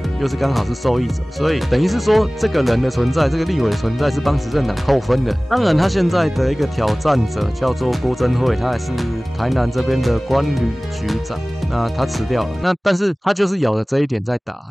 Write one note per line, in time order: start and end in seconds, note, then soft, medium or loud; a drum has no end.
0.00 4.21 A#4 medium
0.00 6.32 D#5 medium
0.00 2.11 F#5 medium
0.00 2.11 C#6 medium
0.04 0.16 D#2 loud
0.04 1.46 F#3 medium
0.04 1.46 C#4 medium
0.04 1.46 D#4 medium
0.04 0.29 F#4 medium
0.04 1.46 A#4 loud
0.04 kick loud
0.04 closed hi-hat medium
0.31 0.42 D#2 medium
0.31 0.80 F#4 medium
0.31 closed hi-hat medium
0.44 0.56 D#2 medium
0.44 closed hi-hat medium
0.57 0.69 D#2 loud
0.57 kick loud
0.57 clap loud
0.57 closed hi-hat medium
0.83 0.95 D#2 medium
0.83 closed hi-hat medium
0.96 1.08 D#2 medium
0.96 closed hi-hat medium
1.10 1.21 D#2 loud
1.10 kick loud
1.10 closed hi-hat medium
1.36 1.48 D#2 medium
1.36 1.60 C#5 loud
1.36 closed hi-hat medium
1.49 1.61 D#2 medium
1.49 1.85 F#3 medium
1.49 1.85 C#4 medium
1.49 1.85 D#4 medium
1.49 1.85 A#4 medium
1.49 closed hi-hat medium
1.62 1.74 C#2 loud
1.62 1.88 A#4 loud
1.62 kick loud
1.62 clap loud
1.62 closed hi-hat medium
1.75 closed hi-hat soft
1.88 2.00 D#2 medium
1.88 2.12 F#3 medium
1.88 2.12 C#4 medium
1.88 2.12 D#4 medium
1.88 2.15 G#4 loud
1.88 2.12 A#4 loud
1.88 closed hi-hat medium
2.02 2.13 D#2 medium
2.02 closed hi-hat medium
2.15 2.27 D#2 loud
2.15 3.56 D#3 medium
2.15 3.56 A#3 medium
2.15 3.56 D#4 medium
2.15 3.56 G4 medium
2.15 2.41 A#4 loud
2.15 3.56 D#5 loud
2.15 4.23 G5 medium
2.15 4.23 D#6 medium
2.15 kick loud
2.15 closed hi-hat medium
2.41 2.53 D#2 loud
2.41 2.93 G4 loud
2.41 closed hi-hat medium
2.54 2.66 D#2 medium
2.54 closed hi-hat medium
2.67 2.79 D#2 loud
2.67 kick loud
2.67 clap loud
2.67 closed hi-hat medium
2.94 3.06 D#2 medium
2.94 3.18 G4 medium
2.94 closed hi-hat medium
3.07 3.19 D#2 medium
3.07 closed hi-hat medium
3.20 3.32 D#2 loud
3.20 3.45 F4 medium
3.20 kick loud
3.20 closed hi-hat medium
3.46 3.58 D#2 loud
3.46 3.99 D#4 loud
3.46 closed hi-hat medium
3.60 3.71 D#2 medium
3.60 3.96 D#3 medium
3.60 3.96 A#3 medium
3.60 3.96 D#4 medium
3.60 3.96 G4 medium
3.60 3.96 D#5 medium
3.60 closed hi-hat medium
3.73 3.84 D#2 loud
3.73 kick loud
3.73 clap loud
3.73 closed hi-hat medium
3.86 closed hi-hat soft
3.99 4.11 D#2 medium
3.99 4.22 A#3 medium
3.99 4.22 D#4 medium
3.99 4.22 G4 medium
3.99 4.25 G4 medium
3.99 4.22 D#5 loud
3.99 closed hi-hat medium
4.12 4.24 D#2 medium
4.12 closed hi-hat medium
4.25 4.37 G#1 loud
4.25 5.67 G#2 medium
4.25 5.67 G#3 medium
4.25 5.67 C4 medium
4.25 5.67 D#4 medium
4.25 4.51 F#4 medium
4.25 6.34 C5 medium
4.25 5.67 C5 loud
4.25 6.34 G#5 medium
4.25 6.34 D#6 medium
4.25 kick loud
4.25 closed hi-hat medium
4.39 clap soft
4.39 closed hi-hat soft
4.52 4.63 G#1 loud
4.52 5.01 F#4 medium
4.52 closed hi-hat medium
4.65 4.77 G#1 medium
4.65 closed hi-hat medium
4.78 4.90 G#1 loud
4.78 kick loud
4.78 clap loud
4.78 closed hi-hat medium
4.91 closed hi-hat soft
5.04 5.16 G#1 loud
5.04 closed hi-hat medium
5.17 5.29 G#1 medium
5.17 closed hi-hat medium
5.31 5.42 G#1 loud
5.31 kick loud
5.31 closed hi-hat medium
5.57 5.69 G#2 medium
5.57 5.82 C5 loud
5.57 closed hi-hat medium
5.70 5.82 G#1 medium
5.70 6.06 G#2 medium
5.70 6.06 G#3 medium
5.70 6.06 C4 medium
5.70 6.06 D#4 medium
5.70 6.06 C5 medium
5.70 closed hi-hat medium
5.83 5.95 G#2 loud
5.83 6.10 A#4 loud
5.83 kick loud
5.83 clap loud
5.83 closed hi-hat medium
5.96 closed hi-hat soft
6.09 6.21 G#2 medium
6.09 6.33 G#3 medium
6.09 6.33 C4 medium
6.09 6.33 D#4 medium
6.09 6.36 G#4 loud
6.09 6.33 C5 loud
6.09 closed hi-hat medium
6.23 6.34 F#1 medium
6.23 closed hi-hat medium
6.36 6.48 D#2 loud
6.36 7.77 F#3 medium
6.36 7.77 C#4 medium
6.36 7.77 D#4 medium
6.36 12.63 A#4 medium
6.36 7.77 A#4 loud
6.36 6.62 A#4 loud
6.36 12.63 D#5 medium
6.36 10.53 F#5 medium
6.36 8.44 C#6 medium
6.36 kick loud
6.36 closed hi-hat medium
6.62 6.74 D#2 medium
6.62 7.14 F#4 loud
6.62 closed hi-hat medium
6.75 6.87 D#2 medium
6.75 closed hi-hat medium
6.88 7.00 D#2 loud
6.88 kick loud
6.88 clap loud
6.88 closed hi-hat medium
7.15 7.27 D#2 medium
7.15 7.39 F#4 medium
7.15 closed hi-hat medium
7.28 7.40 D#2 medium
7.28 closed hi-hat soft
7.41 7.53 D#2 loud
7.41 7.67 F4 loud
7.41 kick loud
7.41 closed hi-hat medium
7.67 7.79 D#2 loud
7.67 8.20 D#4 loud
7.67 closed hi-hat medium
7.80 7.92 D#2 medium
7.80 8.17 F#3 medium
7.80 8.17 C#4 medium
7.80 8.17 D#4 medium
7.80 8.17 A#4 medium
7.80 closed hi-hat soft
7.94 8.06 D#2 loud
7.94 kick loud
7.94 clap loud
7.94 closed hi-hat medium
8.07 closed hi-hat soft
8.20 8.32 D#2 medium
8.20 8.43 F#3 medium
8.20 8.43 C#4 medium
8.20 8.43 D#4 medium
8.20 8.45 F#4 medium
8.20 8.43 A#4 loud
8.20 closed hi-hat medium
8.33 8.45 D#2 medium
8.33 closed hi-hat medium
8.46 8.58 D#2 loud
8.46 9.88 F#3 medium
8.46 9.88 C#4 medium
8.46 9.88 D#4 medium
8.46 8.71 F#4 medium
8.46 9.88 A#4 loud
8.46 10.55 C6 medium
8.46 kick loud
8.46 closed hi-hat medium
8.73 8.84 D#2 loud
8.73 9.22 F#4 medium
8.73 closed hi-hat medium
8.86 8.98 D#2 medium
8.86 closed hi-hat medium
8.99 9.11 D#2 loud
8.99 kick loud
8.99 clap loud
8.99 closed hi-hat medium
9.25 9.37 D#2 loud
9.25 closed hi-hat medium
9.39 9.50 D#2 medium
9.39 closed hi-hat soft
9.52 9.63 D#2 loud
9.52 kick loud
9.52 closed hi-hat medium
9.78 9.90 D#2 loud
9.78 10.27 C5 loud
9.78 closed hi-hat medium
9.91 10.03 D#2 medium
9.91 10.28 F#3 medium
9.91 10.28 C#4 medium
9.91 10.28 D#4 medium
9.91 10.28 A#4 medium
9.91 closed hi-hat medium
10.04 10.16 C#2 loud
10.04 kick loud
10.04 clap loud
10.04 closed hi-hat medium
10.18 closed hi-hat soft
10.31 10.42 D#2 medium
10.31 10.54 F#3 medium
10.31 10.54 C#4 medium
10.31 10.54 D#4 medium
10.31 10.83 A#4 loud
10.31 10.54 A#4 loud
10.31 closed hi-hat medium
10.44 10.56 D#2 medium
10.44 closed hi-hat medium
10.57 10.69 D#2 loud
10.57 11.99 D#3 medium
10.57 11.99 A#3 medium
10.57 11.99 D#4 medium
10.57 11.98 G4 medium
10.57 11.99 D#5 loud
10.57 12.63 G5 medium
10.57 12.63 D#6 medium
10.57 kick loud
10.57 closed hi-hat medium
10.83 10.95 D#2 loud
10.83 10.96 G#4 loud
10.83 closed hi-hat medium
10.96 11.08 D#2 medium
10.96 11.36 A#4 loud
10.96 closed hi-hat medium
11.10 11.21 D#2 loud
11.10 kick loud
11.10 clap loud
11.10 closed hi-hat medium
11.36 11.48 D#2 loud
11.36 11.62 G4 medium
11.36 closed hi-hat medium
11.49 11.61 D#2 medium
11.49 closed hi-hat medium
11.62 11.74 D#2 loud
11.62 12.02 D#4 medium
11.62 kick loud
11.62 closed hi-hat medium
11.88 12.00 D#2 medium
11.88 closed hi-hat medium
12.02 12.13 D#2 medium
12.02 12.38 D#3 medium
12.02 12.38 A#3 medium
12.02 12.38 D#4 medium
12.02 12.41 F4 loud
12.02 12.38 G4 medium
12.02 12.38 D#5 medium
12.02 closed hi-hat soft
12.15 12.27 D#2 loud
12.15 kick loud
12.15 clap loud
12.15 closed hi-hat medium
12.28 closed hi-hat soft
12.41 12.53 D#2 medium
12.41 12.63 A#3 medium
12.41 12.63 D#4 medium
12.41 12.63 G4 medium
12.41 12.63 D#5 loud
12.41 closed hi-hat medium
12.54 12.63 D#2 medium
12.54 closed hi-hat medium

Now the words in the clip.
又是刚好是受益者，所以等于是说，这个人的存在，这个立委的存在是帮执政党扣分的。当然，他现在的一个挑战者叫做郭增惠，他也是台南这边的关旅局长。那他辞掉了，那但是他就是咬着这一点在打。